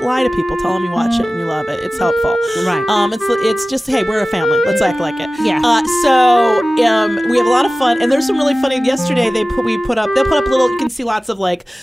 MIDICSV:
0, 0, Header, 1, 2, 480
1, 0, Start_track
1, 0, Tempo, 1025641
1, 456, Time_signature, 4, 2, 24, 8
1, 932, Tempo, 969305
1, 2852, Tempo, 993377
1, 3812, Tempo, 1094891
1, 4772, Tempo, 1013514
1, 5162, End_track
2, 0, Start_track
2, 0, Title_t, "Clarinet"
2, 0, Program_c, 0, 71
2, 0, Note_on_c, 0, 69, 78
2, 84, Note_on_c, 0, 65, 85
2, 91, Note_off_c, 0, 69, 0
2, 446, Note_off_c, 0, 65, 0
2, 449, Note_on_c, 0, 58, 96
2, 573, Note_off_c, 0, 58, 0
2, 577, Note_on_c, 0, 69, 92
2, 931, Note_on_c, 0, 70, 91
2, 939, Note_off_c, 0, 69, 0
2, 1170, Note_off_c, 0, 70, 0
2, 1173, Note_on_c, 0, 69, 94
2, 1288, Note_off_c, 0, 69, 0
2, 1291, Note_on_c, 0, 67, 88
2, 1407, Note_off_c, 0, 67, 0
2, 1410, Note_on_c, 0, 65, 91
2, 1465, Note_off_c, 0, 65, 0
2, 1532, Note_on_c, 0, 67, 84
2, 1760, Note_off_c, 0, 67, 0
2, 1890, Note_on_c, 0, 69, 104
2, 2128, Note_on_c, 0, 70, 96
2, 2135, Note_off_c, 0, 69, 0
2, 2244, Note_on_c, 0, 72, 94
2, 2252, Note_off_c, 0, 70, 0
2, 2363, Note_on_c, 0, 62, 91
2, 2371, Note_off_c, 0, 72, 0
2, 2607, Note_off_c, 0, 62, 0
2, 2610, Note_on_c, 0, 63, 92
2, 2848, Note_off_c, 0, 63, 0
2, 2851, Note_on_c, 0, 65, 89
2, 3090, Note_on_c, 0, 67, 89
2, 3097, Note_off_c, 0, 65, 0
2, 3214, Note_on_c, 0, 63, 90
2, 3221, Note_off_c, 0, 67, 0
2, 3335, Note_on_c, 0, 64, 86
2, 3342, Note_off_c, 0, 63, 0
2, 3573, Note_on_c, 0, 65, 96
2, 3580, Note_off_c, 0, 64, 0
2, 3699, Note_on_c, 0, 62, 91
2, 3707, Note_off_c, 0, 65, 0
2, 3813, Note_on_c, 0, 64, 80
2, 3819, Note_off_c, 0, 62, 0
2, 3924, Note_on_c, 0, 60, 92
2, 3931, Note_off_c, 0, 64, 0
2, 4300, Note_off_c, 0, 60, 0
2, 4303, Note_on_c, 0, 53, 92
2, 4422, Note_on_c, 0, 65, 81
2, 4428, Note_off_c, 0, 53, 0
2, 4697, Note_off_c, 0, 65, 0
2, 4772, Note_on_c, 0, 67, 93
2, 5008, Note_off_c, 0, 67, 0
2, 5012, Note_on_c, 0, 65, 81
2, 5121, Note_off_c, 0, 65, 0
2, 5123, Note_on_c, 0, 63, 87
2, 5162, Note_off_c, 0, 63, 0
2, 5162, End_track
0, 0, End_of_file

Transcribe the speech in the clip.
Lie to people, tell them you watch it and you love it. It's helpful. Right. Um, it's it's just hey, we're a family. Let's act like it. Yeah. Uh, so um, we have a lot of fun, and there's some really funny. Yesterday they put we put up they'll put up little. You can see lots of like